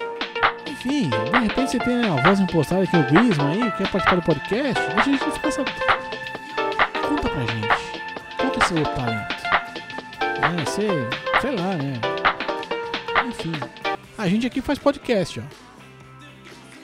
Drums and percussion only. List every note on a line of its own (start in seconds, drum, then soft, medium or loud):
0.21 snare medium
0.21 open hi-hat loud
0.21 shaker medium
0.35 closed hi-hat medium
0.35 shaker soft
0.44 kick loud
0.44 clap loud
0.44 shaker soft
0.58 shaker soft
0.66 open hi-hat loud
0.66 shaker medium
0.81 closed hi-hat medium
0.81 shaker soft
0.89 kick loud
0.89 shaker soft
1.04 closed hi-hat soft
1.04 shaker soft
1.12 open hi-hat loud
1.12 shaker medium
1.26 closed hi-hat medium
1.26 shaker soft
1.35 kick loud
1.35 clap loud
1.35 shaker soft
1.49 snare medium
1.49 closed hi-hat medium
1.57 open hi-hat loud
1.57 shaker medium
1.72 closed hi-hat medium
1.72 shaker soft
1.80 kick loud
1.80 shaker soft
2.03 snare medium
2.03 open hi-hat loud
2.03 shaker medium
2.17 closed hi-hat medium
2.17 shaker soft
2.26 kick loud
2.26 clap loud
2.26 shaker soft
2.40 shaker soft
2.48 open hi-hat loud
2.48 shaker medium
2.63 closed hi-hat medium
2.63 shaker soft
2.71 kick loud
2.71 shaker soft
2.86 closed hi-hat soft
2.86 shaker soft
2.94 open hi-hat loud
2.94 shaker medium
3.08 closed hi-hat medium
3.08 shaker soft
3.17 kick loud
3.17 clap loud
3.17 shaker soft
3.31 snare medium
3.31 closed hi-hat medium
3.39 open hi-hat loud
3.39 shaker medium
3.54 closed hi-hat medium
3.54 shaker soft
3.62 kick loud
3.62 shaker soft
3.85 snare medium
3.85 open hi-hat loud
3.85 shaker medium
3.99 closed hi-hat medium
3.99 shaker soft
4.07 kick loud
4.07 clap loud
4.07 shaker soft
4.22 shaker soft
4.30 open hi-hat loud
4.30 shaker medium
4.45 closed hi-hat medium
4.45 shaker soft
4.53 kick loud
4.53 shaker soft
4.68 closed hi-hat soft
4.68 shaker soft
4.76 open hi-hat medium
4.76 shaker medium
4.90 closed hi-hat medium
4.90 shaker soft
4.98 kick loud
4.98 clap loud
4.98 shaker soft
5.13 snare medium
5.13 closed hi-hat soft
5.21 open hi-hat loud
5.21 shaker medium
5.36 closed hi-hat medium
5.36 shaker soft
5.44 kick loud
5.44 shaker soft
5.67 snare medium
5.67 open hi-hat loud
5.67 shaker medium
5.81 closed hi-hat medium
5.81 shaker soft
5.89 kick loud
5.89 clap loud
5.89 shaker soft
6.04 shaker soft
6.12 open hi-hat medium
6.12 shaker medium
6.27 closed hi-hat medium
6.27 shaker soft
6.35 kick loud
6.35 shaker soft
6.49 closed hi-hat soft
6.49 shaker soft
6.58 open hi-hat loud
6.58 shaker medium
6.72 closed hi-hat medium
6.72 shaker soft
6.80 kick loud
6.80 clap loud
6.80 shaker soft
6.95 snare medium
6.95 closed hi-hat medium
7.03 open hi-hat medium
7.03 shaker medium
7.17 closed hi-hat medium
7.17 shaker soft
7.26 kick loud
7.26 shaker soft
7.48 snare medium
7.48 open hi-hat loud
7.48 shaker medium
7.63 closed hi-hat medium
7.63 shaker soft
7.71 kick loud
7.71 clap loud
7.71 shaker soft
7.86 shaker soft
7.94 open hi-hat loud
7.94 shaker medium
8.08 closed hi-hat medium
8.08 shaker soft
8.16 kick loud
8.16 shaker soft
8.31 closed hi-hat soft
8.31 shaker soft
8.39 open hi-hat loud
8.39 shaker medium
8.54 closed hi-hat medium
8.54 shaker soft
8.62 kick loud
8.62 clap loud
8.62 shaker soft
8.76 snare medium
8.76 closed hi-hat medium
8.85 open hi-hat loud
8.85 shaker medium
8.99 closed hi-hat medium
8.99 shaker soft
9.07 kick loud
9.07 shaker soft
9.30 snare medium
9.30 open hi-hat loud
9.30 shaker medium
9.45 closed hi-hat medium
9.45 shaker soft
9.53 kick loud
9.53 clap loud
9.53 shaker soft
9.67 shaker soft
9.76 open hi-hat loud
9.76 shaker medium
9.90 closed hi-hat medium
9.90 shaker soft
9.98 kick loud
9.98 shaker soft
10.13 closed hi-hat soft
10.13 shaker soft
10.21 open hi-hat loud
10.21 shaker medium
10.35 closed hi-hat medium
10.35 shaker soft
10.44 kick loud
10.44 clap loud
10.44 shaker soft
10.58 snare medium
10.58 closed hi-hat medium
10.66 open hi-hat loud
10.66 shaker medium
10.81 closed hi-hat medium
10.81 shaker soft
10.89 kick loud
10.89 shaker soft
11.12 snare medium
11.12 open hi-hat loud
11.12 shaker medium
11.26 closed hi-hat medium
11.26 shaker soft
11.35 kick loud
11.35 clap loud
11.35 shaker soft
11.49 shaker soft
11.57 open hi-hat loud
11.57 shaker medium
11.72 closed hi-hat medium
11.72 shaker soft
11.80 kick loud
11.80 shaker soft
11.95 closed hi-hat soft
11.95 shaker soft
12.03 open hi-hat loud
12.03 shaker medium
12.17 closed hi-hat medium
12.17 shaker soft
12.26 kick loud
12.26 clap loud
12.26 shaker soft
12.40 snare medium
12.40 closed hi-hat medium
12.48 open hi-hat loud
12.48 shaker medium
12.63 closed hi-hat medium
12.63 shaker soft
12.71 kick loud
12.71 shaker soft
12.86 shaker soft
12.94 snare medium
12.94 open hi-hat loud
12.94 shaker medium
13.08 closed hi-hat medium
13.08 shaker soft
13.16 kick loud
13.16 clap loud
13.16 shaker soft
13.31 closed hi-hat soft
13.31 shaker soft
13.39 open hi-hat loud
13.39 shaker medium
13.54 snare medium
13.54 closed hi-hat medium
13.54 shaker soft
13.62 kick loud
13.62 shaker soft
13.76 closed hi-hat soft
13.76 shaker soft
13.85 open hi-hat loud
13.85 shaker medium